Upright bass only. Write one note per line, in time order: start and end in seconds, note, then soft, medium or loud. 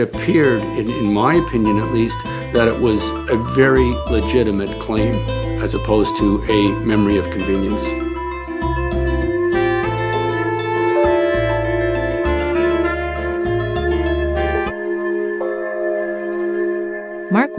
0.13 1.16 A1 medium
1.34 1.60 A1 medium
1.64 2.16 A1 medium
2.25 2.55 C2 medium
2.55 3.58 D2 medium
3.76 4.02 D2 medium
4.07 4.58 D2 medium
4.67 4.93 A1 medium
4.97 6.00 A1 medium
6.19 6.45 A1 medium
6.51 7.01 A1 medium
7.10 7.41 E2 medium
7.41 8.43 C2 medium
8.62 8.87 C2 medium
8.92 9.18 C2 medium
9.22 9.49 G1 medium
9.53 9.80 A1 medium
9.83 10.86 A1 medium
11.04 11.29 E2 medium
11.34 12.11 A1 medium
12.25 13.28 D2 medium
13.45 13.71 A1 medium
13.76 14.53 D2 medium
14.66 14.71 A1 medium